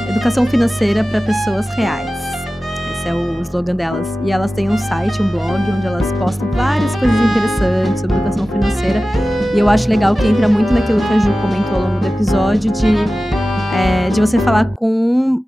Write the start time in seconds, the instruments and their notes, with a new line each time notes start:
Already playing: double bass G1, upright piano B3 D4 G4
0.08 violin F5
0.22 violin D#5
0.36 violin C5
0.47 violin D5
0.54 violin D#5
0.62 violin D5
0.70 violin D#5
0.79 violin D5
0.88 violin D#5
0.97 violin D5
1.28 violin G#5
1.50 violin G5 G#5
1.68 violin F5
1.78 double bass F1, upright piano C4 F4 G#4
2.07 violin G5
2.21 violin G5
2.33 violin F5
2.47 violin D5
2.62 violin D#5
3.90 double bass G1, upright piano B3 D4 G4
4.69 violin F5
4.82 violin G5
5.09 violin D#5
5.37 violin F5
5.48 upright piano B3 D4 G4, violin G5
6.00 double bass G1, upright piano B3 D4 G4, kick
6.14 snare
6.26 snare
6.39 upright piano B3 D4 G4
6.52 double bass G1, violin F4, kick
6.67 violin D#4
6.78 upright piano B3 D4 G4, snare
6.94 violin G4
7.04 double bass G#1, upright piano C4 D#4 G#4, violin G#4, kick
7.18 snare
7.31 snare
7.44 upright piano C4 D#4 G#4
7.57 double bass G1, kick
7.83 upright piano C4 D#4 G#4, snare
8.10 double bass F1, upright piano C4 F4 G#4, kick
8.36 snare
8.49 upright piano C4 F4 G#4
8.62 double bass C2, violin G4, kick
8.76 violin F4
8.88 upright piano C4 F4 G#4, snare
9.03 violin G#4
9.14 double bass F1, upright piano C4 F4 G#4, violin B4, kick
9.41 snare
9.54 upright piano C4 F4 G#4
9.66 double bass B1, kick, snare
9.79 snare
9.92 double bass G#1, upright piano C4 F4 G#4, snare
10.05 snare
10.16 double bass G1, upright piano B3 D4, accordion C4, violin C5 D5, kick
10.21 upright piano G4
10.32 accordion B3, violin B4
10.44 snare
10.53 violin G#4
10.58 accordion G3, upright piano B3 D4 G4, violin G4
10.71 double bass D2, kick
10.97 accordion G#3, upright piano B3 D4 G4, violin G#4, snare
11.17 accordion G#3
11.23 double bass G#1, accordion G3, upright piano C4 D#4 G#4, violin G4, kick
11.49 snare
11.62 upright piano C4 D#4 G#4
11.75 double bass G1, kick
12.01 upright piano C4 D#4 G#4, snare
12.28 double bass F1, upright piano C4 F4 G#4, kick
12.54 snare
12.67 upright piano C4 F4 G#4
12.79 double bass F#1, accordion F3, violin F4, kick
12.93 accordion D#3, violin D#4
13.05 accordion F3, upright piano C4 F4 G#4, violin F4, snare
13.19 snare
13.26 accordion G#3
13.31 double bass G1, accordion G3, upright piano B3 D4 G4, violin G4, kick
13.57 snare
13.70 upright piano B3 D4 G4
13.84 double bass D2, kick
14.09 upright piano B3 D4 G4, snare
14.23 snare
14.36 double bass G1, upright piano B3 D4 G4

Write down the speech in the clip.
educação financeira para pessoas reais. Esse é o slogan delas. E elas têm um site, um blog, onde elas postam várias coisas interessantes sobre educação financeira. E eu acho legal que entra muito naquilo que a Ju comentou ao longo do episódio de, é, de você falar com